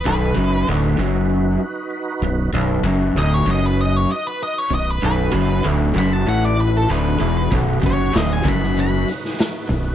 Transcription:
<<
  \new Staff \with { instrumentName = "Lead electric guitar" } { \time 4/4 \key b \major \tempo 4 = 96 b'4 r2. | r4 dis''16 cis''16 dis''16 b'16 dis''16 cis''16 dis''16 b'16 dis''16 cis''16 dis''16 b'16 | b'4 r8 b''16 a''16 fis''16 d''16 b'16 a'16 b'4 | r8 cis''8 dis''16 gis''16 b''8 b''8 r4. | }
  \new Staff \with { instrumentName = "Tonewheel organ" } { \time 4/4 \key b \major <dis' fis' b'>1 | <dis' fis' b'>1 | <dis' fis' b'>1 | <dis' fis' b'>1 | }
  \new Staff \with { instrumentName = "Overdriven electric guitar" } { \clef bass \time 4/4 \key b \major b,,8 fis,8 d,8 fis,4 r4 b,,8 | b,,8 fis,8 d,8 fis,4 r4 b,,8 | b,,8 fis,8 d,8 fis,8 a,4 d,8 e,8 | b,,8 fis,8 d,8 fis,4 r4 b,,8 | }
  \new Staff \with { instrumentName = "Fingered electric bass" } { \clef bass \time 4/4 \key b \major b,,,8 fis,,8 d,,8 fis,,4 r4 b,,,8 | b,,,8 fis,,8 d,,8 fis,,4 r4 b,,,8 | b,,,8 fis,,8 d,,8 fis,,8 a,,4 d,,8 e,,8 | b,,,8 fis,,8 d,,8 fis,,4 r4 b,,,8 | }
  \new DrumStaff \with { instrumentName = "Drums" } \drummode { \time 4/4 r4 r4 r4 r4 | r4 r4 r4 r4 | r4 r4 r4 r4 | <hh bd>8 <hh bd>8 <hh sn>8 <hh bd>16 sn16 hh8 hh16 sn16 <hh sn>8 hh8 | }
>>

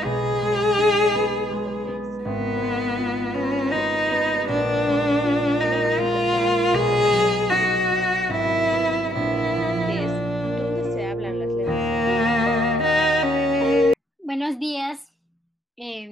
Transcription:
<<
  \new Staff \with { instrumentName = "Cello" } { \time 3/4 \key gis \dorian \tempo 4 = 79 gis'2~ gis'8 r8 | \key ees \minor ces'4. des'8 ees'4 | d'4. ees'8 f'4 | aes'4 fis'4 e'4 |
fes'4 d'4 r4 | bes4. ees'8 des'4 | }
  \new Staff \with { instrumentName = "Harp" } { \time 3/4 \key gis \dorian <b,, gis b dis'>8 gis8 dis'8 b8 gis8 b8 | \key ees \minor aes,,8 aes8 f'8 ces'8 aes8 ces'8 | bes,,8 aes8 f'8 bes8 aes8 bes8 | b,,8 fis8 dis'8 fis'8 gis,,8 <b e'>8 |
bes,,8 f8 f'8 bes8 f'8 bes8 | ees,8 ges'8 ees''8 ges''8 ees''8 bes'8 | }
>>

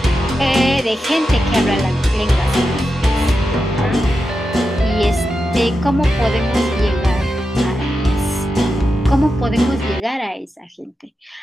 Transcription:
<<
  \new Staff \with { instrumentName = "Electric slide guitar" } { \time 4/4 \key f \lydian \tempo 4 = 120 r1 | r1 | r8 d''4 e''16 f''8 e''16 f''8 r4 | \tuplet 3/2 { d''8 c''8 d''8 c''8 d''8 c''8 d''8 c''8 g'8~ } g'16 r8. |
r1 | }
  \new Staff \with { instrumentName = "Overdriven electric guitar" } { \clef bass \time 4/4 \key f \lydian <f, c f>8 <f, c>8 <f, c>8 r4 <g, d g>4 <f, c>8 | r8 <c g c'>8 <f, c f>8 <f, c>8 <d a d'>8 <g, d g>4. | <f, c f>1 | <c g c'>2.~ <c g c'>8 <g, d g>8~ |
<g, d g>2.~ <g, d g>8 <c g c'>8 | }
  \new Staff \with { instrumentName = "Fretless electric bass" } { \clef bass \time 4/4 \key f \lydian f,,8 f,,8 f,,8 r4 g,,4 f,,8 | r8 c,8 f,,8 f,,8 d,8 g,,4. | f,,8 r8 f,4 e,4 d,4 | c,4 d,4 e,8 r8 c,4 |
g,,4 a,,4 b,,4 d,4 | }
  \new DrumStaff \with { instrumentName = "Drums" } \drummode { \time 4/4 <bd cymr>8 cymr8 <cymr sn>8 cymr8 cymr8 <bd cymr>8 <cymr sn>8 cymr8 | <bd cymr>8 <bd cymr>8 <cymr sn>8 cymr8 <bd cymr>8 <bd cymr>8 tommh8 toml16 sn16 | <hho bd>4 <hho sn>8 bd8 <hho bd>4 <hho sn>4 | <hho bd>4 <hho sn>8 bd8 <hho bd>4 <hho sn>4 |
<hho bd>4 <hho sn>8 bd8 <hho bd>4 <hho sn>4 | }
>>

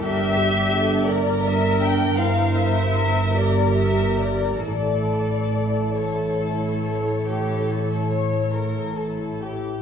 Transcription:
<<
  \new Staff \with { instrumentName = "Violin section" } { \time 12/8 \key a \phrygian \tempo 4. = 47 e''4. d''8 e''8 g''8 f''8 e''4 d''8 e''8 d''8 | d''4. cis''1 r8 | }
  \new Staff \with { instrumentName = "Violin section" } { \time 12/8 \key a \phrygian g'4. bes'4. bes'2. | a'4. a'4. g'8 a'8 cis''8 bes'8 a'8 g'8 | }
  \new Staff \with { instrumentName = "Viola section" } { \time 12/8 \key a \phrygian << { bes'8 g'8 a'8 bes'4. c''4. bes'4. | a'1~ a'4.~ a'16 r16 | } \\ { d'4. d'4. e'4. g'4. | e'1~ e'4.~ e'16 r16 | } >> }
  \new Staff \with { instrumentName = "Cello section" } { \clef bass \time 12/8 \key a \phrygian g,2. g,2. | a,1~ a,4.~ a,16 r16 | }
  \new Staff \with { instrumentName = "Double bass section" } { \clef bass \time 12/8 \key a \phrygian g,,2. g,,2. | a,,1~ a,,4.~ a,,16 r16 | }
>>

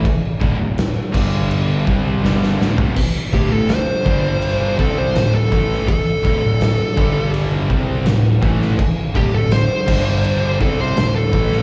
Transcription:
<<
  \new Staff \with { instrumentName = "Lead electric guitar" } { \time 4/4 \key g \minor \tempo 4 = 82 r1 | r8 g'16 a'16 c''4. a'16 c''8 a'8. | a'2 r2 | r8 g'16 a'16 c''4. a'16 c''8 a'8. | }
  \new Staff \with { instrumentName = "Distorted electric guitar" } { \clef bass \time 4/4 \key g \minor r8 <d, a,>16 <d, a,>8 r16 <g, d g>4 <c g c'>8 <g, d g>8 <d, a,>16 <f, c>16 | r8 <d, a,>16 <d, a,>8 r16 <g, d g>4 <c g c'>8 <d, a,>8 <a, e a>8 | r8 <d, a,>16 <d, a,>8 r16 <g, d g>4 <c g c'>8 <d, a,>8 <a, e a>8 | r8 <d, a,>16 <d, a,>8 r16 <g, d g>4 <c g c'>8 <d, a,>8 <a, e a>8 | }
  \new Staff \with { instrumentName = "Distorted electric guitar" } { \clef bass \time 4/4 \key g \minor r8 <d, a,>16 <d, a,>8 r16 <g, d g>4 <c g c'>8 <g, d g>8 <d, a,>16 <f, c>16 | r8 <d, a,>16 <d, a,>8 r16 <g, d g>4 <c g c'>8 <d, a,>8 <a, e a>8 | r8 <d, a,>16 <d, a,>8 r16 <g, d g>4 <c g c'>8 <d, a,>8 <a, e a>8 | r8 <d, a,>16 <d, a,>8 r16 <g, d g>4 <c g c'>8 <d, a,>8 <a, e a>8 | }
  \new Staff \with { instrumentName = "Distorted electric guitar" } { \clef bass \time 4/4 \key g \minor r8 <d, a,>16 <d, a,>8 r16 <g, d g>4 <c g c'>8 <g, d g>8 <d, a,>16 <f, c>16 | r8 <d, a,>16 <d, a,>8 r16 <g, d g>4 <c g c'>8 <d, a,>8 <a, e a>8 | r8 <d, a,>16 <d, a,>8 r16 <g, d g>4 <c g c'>8 <d, a,>8 <a, e a>8 | r8 <d, a,>16 <d, a,>8 r16 <g, d g>4 <c g c'>8 <d, a,>8 <a, e a>8 | }
  \new Staff \with { instrumentName = "Picked electric bass" } { \clef bass \time 4/4 \key g \minor r8 d,,16 d,,8 r16 g,,4 c,8 g,,8 d,,16 f,,16 | r8 d,,16 d,,8 r16 g,,4 c,8 d,,8 a,,8 | r8 d,,16 d,,8 r16 g,,4 c,8 d,,8 a,,8 | r8 d,,16 d,,8 r16 g,,4 c,8 d,,8 a,,8 | }
  \new DrumStaff \with { instrumentName = "Drums" } \drummode { \time 4/4 <cymc bd>8 bd8 <cymc sn>8 <cymc bd>8 cymc8 bd8 sn16 sn16 sn16 tomfh16 | <cymc bd>16 sn16 bd8 <cymc sn>8 bd8 cymc8 bd8 <cymc sn>8 bd16 sn16 | <cymc bd>8 bd8 <cymc sn>8 bd8 cymc8 bd8 <cymc sn>8 bd16 sn16 | <cymc bd>8 bd8 <cymc sn>8 <cymc bd>8 cymc8 bd8 <cymc sn>8 bd16 sn16 | }
>>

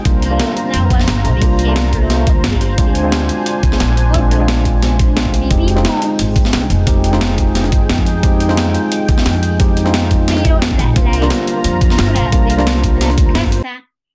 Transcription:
<<
  \new Staff \with { instrumentName = "Analog synth pad" } { \time 4/4 \key f \dorian \tempo 4 = 176 << { <f' bes''>1~ | <f' bes''>1 | <d' aes''>1~ | <d' aes''>1 |
<ees' g''>1~ | <ees' g''>1~ | <ees' g''>1~ | <ees' g''>1 |
<f' bes''>1~ | <f' bes''>1 | } \\ { c''1~ | c''1~ | c''1~ | c''1 |
aes'1~ | aes'1~ | aes'1~ | aes'1 |
c''1~ | c''1 | } >> }
  \new Staff \with { instrumentName = "Tine electric piano" } { \time 4/4 \key f \dorian <g bes d' f'>8. <g bes d' f'>2.~ <g bes d' f'>16 | <g bes d' f'>8. <g bes d' f'>2.~ <g bes d' f'>16 | <aes c' d' f'>8. <aes c' d' f'>2.~ <aes c' d' f'>16 | <aes c' d' f'>8. <aes c' d' f'>2~ <aes c' d' f'>16 <aes c' d' f'>4 |
<aes c' ees' g'>8. <aes c' ees' f'>2.~ <aes c' ees' f'>16 | <aes c' ees' g'>8. <aes c' ees' f'>2.~ <aes c' ees' f'>16 | <aes c' ees' g'>8. <aes c' ees' f'>2.~ <aes c' ees' f'>16 | <aes c' ees' g'>8. <aes c' ees' f'>2.~ <aes c' ees' f'>16 |
<g bes d' f'>8. <g bes d' f'>2.~ <g bes d' f'>16 | <g bes d' f'>8. <g bes d' f'>2.~ <g bes d' f'>16 | }
  \new Staff \with { instrumentName = "Upright bass" } { \clef bass \time 4/4 \key f \dorian c,4 r4 f,4 g,,8 c,8~ | c,2~ c,8 d,8 g,,4 | d,4. r4 c,8 bes,,4~ | bes,,2.~ bes,,8 c,8 |
f,,4 r4 aes,,4 c,8 f,,8~ | f,,2~ f,,8 g,,8 f,4~ | f,4. r4 ees,8 f,4~ | f,2.~ f,8 bes,,8 |
c,4 r4 f,4 g,,8 c,8~ | c,2~ c,8 d,8 g,,4 | }
  \new DrumStaff \with { instrumentName = "Drums" } \drummode { \time 4/4 <hh bd>8 hh8 <hh sn>8 hh8 hh8 <hh bd>16 sn16 <hh sn>8 hh8 | <hh bd>8 hh8 <hh sn>8 <hh bd>8 <hh sn>8 <hh bd>8 <hh sn>16 bd16 hh8 | <hh bd>8 hh8 <hh sn>8 hh8 hh8 <hh bd>16 sn16 <hh sn>8 hh8 | <hh bd>8 hh8 <hh sn>8 <hh bd>8 <hh sn>8 <hh bd>8 <hh sn>16 bd16 hh8 |
<hh bd>8 hh16 sn16 <hh sn>8 hh8 hh8 <hh bd>16 sn16 <hh sn>16 sn16 hh8 | <hh bd>8 hh16 sn16 <hh sn>8 <hh bd>8 <hh sn>16 sn16 <hh bd>8 <hh sn>16 bd16 hh8 | <hh bd>8 hh16 sn16 <hh sn>8 hh8 hh8 <hh bd>16 sn16 <hh sn>16 sn16 hh8 | <hh bd>8 hh16 sn16 <hh sn>8 <hh bd>8 <hh sn>16 sn16 <hh bd>8 <hh sn>16 bd16 hh8 |
<hh bd>8 hh16 sn16 <hh sn>8 hh8 hh8 <hh bd>16 sn16 <hh sn>16 sn16 hh8 | <hh bd>8 hh16 sn16 <hh sn>8 <hh bd>8 <hh sn>16 sn16 <hh bd>8 <hh sn>16 bd16 hh8 | }
>>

